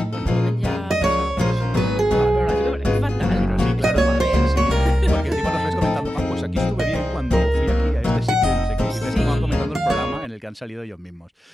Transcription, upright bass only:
0.00 0.25 A2 medium
0.26 0.62 A#2 medium
0.63 0.99 F2 medium
1.01 1.36 C#2 medium
1.37 1.73 A#1 medium
1.74 2.10 G#1 medium
2.11 2.47 B1 medium
2.48 2.84 C#2 medium
2.85 3.20 G#1 medium
3.21 3.57 F#1 medium
3.58 3.94 A#1 medium
3.95 4.31 C2 medium
4.32 4.69 C#2 medium
4.69 5.06 C2 medium
5.07 5.42 D#2 medium
5.43 5.80 F2 medium
5.81 6.03 A2 medium
6.04 muted upright bass stroke soft
6.18 6.54 F2 medium
6.55 6.91 A#1 medium
6.93 7.29 C2 medium
7.30 7.66 C#2 medium
7.67 8.03 C2 medium
8.04 8.40 A#1 medium
8.42 8.77 F1 medium
8.79 9.14 A1 medium
9.16 9.52 A#1 medium
9.53 9.88 D#2 medium
9.89 10.11 C#2 medium
10.12 muted upright bass stroke soft

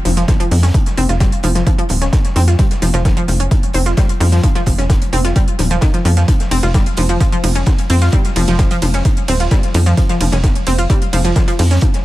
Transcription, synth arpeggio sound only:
0.05 0.11 F3 loud
0.17 0.25 F3 loud
0.28 0.37 F3 medium
0.40 0.45 F3 loud
0.51 0.57 F3 medium
0.63 0.69 C#4 medium
0.97 1.03 C4 loud
1.09 1.15 F4 medium
1.21 1.29 G3 medium
1.44 1.49 F3 loud
1.55 1.64 F3 loud
1.67 1.75 F3 medium
1.78 1.84 F3 loud
1.90 1.95 F3 medium
2.01 2.07 C#4 medium
2.36 2.42 C4 loud
2.48 2.53 F4 medium
2.59 2.67 G3 medium
2.82 2.88 F3 loud
2.94 3.02 F3 loud
3.05 3.14 F3 medium
3.17 3.22 F3 loud
3.28 3.34 F3 medium
3.40 3.45 C#4 medium
3.74 3.80 C4 loud
3.86 3.92 F4 medium
3.97 4.06 G3 medium
4.20 4.26 F3 loud
4.32 4.40 F3 loud
4.43 4.52 F3 medium
4.55 4.61 F3 loud
4.67 4.72 F3 medium
4.78 4.84 C#4 medium
5.13 5.18 C4 loud
5.25 5.30 F4 medium
5.36 5.44 G3 medium
5.59 5.65 F3 medium
5.71 5.76 F3 loud
5.82 5.85 D#3 loud
5.94 5.99 F3 medium
6.05 6.11 F3 loud
6.17 6.22 F3 medium
6.51 6.57 C4 loud
6.63 6.68 F4 medium
6.74 6.83 G3 medium
6.97 7.03 F3 loud
7.09 7.17 F3 loud
7.21 7.29 F3 medium
7.32 7.38 F3 loud
7.44 7.49 F3 medium
7.55 7.61 C#4 medium
7.90 7.95 C4 loud
8.02 8.07 F4 medium
8.13 8.21 G3 medium
8.36 8.42 F3 loud
8.48 8.56 F3 loud
8.59 8.68 F3 medium
8.71 8.76 F3 loud
8.82 8.88 F3 medium
8.94 8.99 C#4 medium
9.28 9.34 C4 loud
9.40 9.46 F4 medium
9.51 9.60 G3 medium
9.75 9.80 F3 loud
9.86 9.94 F3 loud
9.98 10.06 F3 medium
10.09 10.15 F3 loud
10.21 10.26 F3 medium
10.32 10.38 C#4 medium
10.67 10.72 C4 loud
10.79 10.84 F4 medium
10.90 10.98 G3 medium
11.13 11.19 F3 loud
11.25 11.33 F3 loud
11.36 11.45 F3 medium
11.48 11.53 F3 loud
11.59 11.65 F3 medium
11.71 11.76 C#4 medium

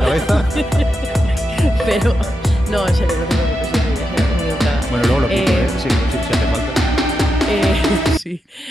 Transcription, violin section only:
0.00 0.42 G5 loud
0.50 1.28 E5 medium
1.37 2.15 E5 medium
2.23 2.45 D5 medium
2.66 3.23 B4 medium
3.31 3.87 E5 loud
3.96 4.74 D5 medium
4.82 5.60 D5 medium
5.68 5.90 B4 medium
6.11 6.68 E5 loud
6.76 7.33 G5 loud
7.41 8.17 E5 loud

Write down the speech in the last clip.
cabeza. Pero, no, en serio, no te preocupes, Jordi, voy a ser muy educada. Bueno, luego lo quito, ¿eh? Eh, Sí, sí, si hace falta. Eh, sí,